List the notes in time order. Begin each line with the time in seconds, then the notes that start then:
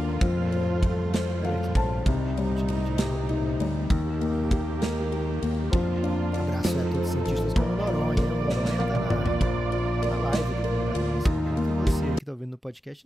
Already playing: D#2 D3 A#3 D4 F4
0.21 F2 F3 G3 A3, kick, ride
0.52 C4, ride
0.83 A4, kick, ride
1.13 C5, snare, ride
1.44 A4 F5, ride
1.75 A#1 C4 A5, kick, ride
2.06 C2 C3 D#4, kick, ride
2.37 G3, ride
2.68 D#4, ride
2.98 G4, snare, ride
3.29 D#4, ride
3.60 D2 G3, ride
3.90 D#2 D#3 A#3 G4, kick, ride
4.20 A#3, ride
4.51 G4, kick, ride
4.82 A#4, snare, ride
5.12 G4, ride
5.42 D#2 A#3, ride
5.71 F2 F3 A#3 D4 F4, kick, ride
6.03 D4, ride
6.33 D5, ride
6.63 F2 F3 D#4 A4, snare, ride
6.94 C4, ride
7.25 A1 A4, ride
7.55 A#1 A#3 F4 D5, kick, ride
7.86 F4, ride
8.17 A#4, kick, snare, ride
8.48 D5, snare
8.65 snare
8.79 A#4 F5, high tom
8.95 mid tom
9.09 A1 F4 D5, mid tom
9.26 floor tom
9.41 A#1 F3, kick, ride
9.71 F4, ride
10.02 A#4, ride
10.33 D5, snare, ride
10.64 A#4, ride
10.93 D2 F4, ride
11.24 D#2 G3 D#4, kick, ride
11.56 A#3, ride
11.86 G4, kick, snare, ride